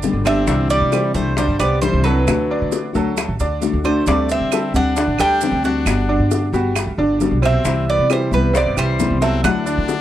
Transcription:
Already playing: G1 D3 D4 D5
0.03 B2 D3 G3 B3 G4, high bongo, low bongo, maracas
0.13 G1
0.25 D3 G3 B3 C4 D4 G4 D5 E5, high bongo, claves, maracas
0.47 C2 C3 D3 E3 G3 D4 E4 D5, high bongo, maracas
0.70 G3 D5, maracas
0.81 C3
0.92 G3 G4 C5, high bongo, claves, maracas
1.14 C2 E3 G3 A3 D4 E4 C5, high bongo, maracas
1.36 D3 G3 D4 C5 D5, muted nylon-string guitar stroke, high bongo, maracas
1.48 G2
1.59 C2 G3 B3 G4 C5 D5, high bongo, claves, maracas
1.81 C3 E3 G3 D4 E4 C5, high bongo, low bongo, maracas
1.93 C2
2.04 F#3 G3 D4 E4 F#4 A4 B4, high bongo, maracas
2.27 D2 D3 A3 D4 F#4, high bongo, claves, maracas
2.50 D3 D4 D5
2.62 D3
2.72 high bongo, maracas
2.93 D2 F#3 A3 D4 F#4 A4, high bongo, maracas
3.16 muted nylon-string guitar stroke, high bongo, claves, maracas
3.28 A1
3.40 D2 D3 D4 D5, high bongo, maracas
3.61 D3 A3 D4 F#4, high bongo, low bongo, maracas
3.73 D2
3.84 D3 A3 D4 F#4 C5 D5, high bongo, claves, maracas
4.06 D2 D3 G3 A3 C4 D4 D5, high bongo, maracas
4.29 C4 E5, maracas
4.41 D3
4.52 G3 G4 A4, high bongo, claves, maracas
4.73 D2 G3 C4 D4 F#5, high bongo, maracas
4.96 D3 D4 D5, muted nylon-string guitar stroke, high bongo, maracas
5.07 A1
5.19 D2 G3 D4 G4 A4 G5, high bongo, claves, maracas
5.41 D3 G3 C4, high bongo, low bongo, maracas
5.52 D2
5.64 G3 C4 D4 F#4 F#5, high bongo, maracas
5.85 G1 G3 B3 F#4, high bongo, claves, maracas
6.09 D3 D4 D5
6.19 G2
6.31 high bongo, maracas
6.52 G1 G3 B3 F#4 G4, high bongo, maracas
6.75 muted nylon-string guitar stroke, high bongo, claves, maracas
6.87 D2
6.98 G1 D3 D4 D5, high bongo
7.20 G3 B3 F#4, high bongo, low bongo, maracas
7.31 B1
7.42 C3 B3 C4 F#4 C5 E5, high bongo, claves, maracas
7.64 C2 C3 E3 G3 E4 C5, high bongo, maracas
7.88 B3 D5
7.99 C3
8.10 E3 G3 E4 G4 C5, high bongo, claves, maracas
8.31 C2 E3 G3 B3 E4 B4, high bongo, maracas
8.53 C3 B3 C4 C5 D5, muted nylon-string guitar stroke, high bongo, maracas
8.66 G2
8.76 C2 E3 G3 E4 G4 C5, high bongo, claves, maracas
8.99 C3 E3 G3 B3 E4, high bongo, low bongo, maracas
9.10 C2
9.21 F#3 G3 B3 C4 E4 F#4 A4 E5, high bongo, maracas
9.43 D2 D3 F#3 A3 D4 E4 F#5, high bongo, claves, maracas
9.66 D3 D4 D5, maracas
9.78 D3
9.89 high bongo, maracas

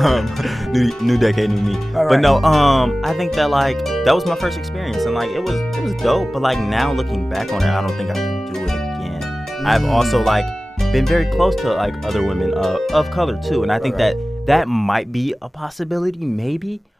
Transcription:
0.07 D2 D3 D4 A4
0.27 C4 A4
0.36 D4 G4
0.65 A3 D4 G4
0.90 A3 F#4
0.99 A3 F#4
1.07 A3 F#4
1.14 A1 A3 F#4
1.19 A3
1.24 A3 F#4
1.33 A3 F#4
1.41 A3 F#4
1.49 A3 F#4
1.56 A3 F#4
1.64 A3 F#4
1.73 A3 D4 F#4 G4
1.81 A3 F#4
2.24 G1 G3 A#3 G4
2.53 D4 A#4
2.80 D4 G4 A#4
3.06 D#4 C5
3.32 D2 D3 G4 D5
3.61 D#4 C5
3.86 D4 G4 A#4 D5
4.26 D#4 C5
4.40 D#2 D#3 D#4 A#4
4.93 D#4 G4 A4 A#4
5.20 C4 A4
5.46 A#1 A#3 D#4 A#4
5.73 D4 A#4
5.99 A#3 D#4 G4 A4
6.52 C2 C3 C4 G4
6.80 D#4 A#4
7.08 C4 D#4 G4
7.35 D#4 C5
7.40 D4 A#4
7.48 D#4 C5
7.59 G2 G3 G4 D5
7.88 D#4 C5
8.14 C4 D#4 G4 D5
8.54 D#4 C5
8.66 D2 D3 F#4 D5
9.19 A3 D4 F#4 D#5
9.47 F#4 D5
9.72 A1 A3 A4 F#5
10.01 F#4 D5
10.25 A3 D4 F#4 A4 F#5
10.77 G1 G3 G4 D5
11.06 G4 C5
11.32 D4 G4 A#4
11.58 D4 A#4
11.83 D2 D3
12.02 D4 A#4
12.09 D4 A4
12.37 D4 G4 A#4
12.63 D#4 C5
12.89 D#2 D#3 G4 D5
13.43 D#4 G4 A#4
13.95 A#1 A#3
14.48 D#4 G4 A#4

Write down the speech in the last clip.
um, new new decade, new me. All But no, um, I think that like that was my first experience, and like it was it was dope. But like now looking back on it, I don't think I could do it again. I've also Mm. like been very close to like other women uh, of color too, and I think Right. that that might be a possibility, maybe,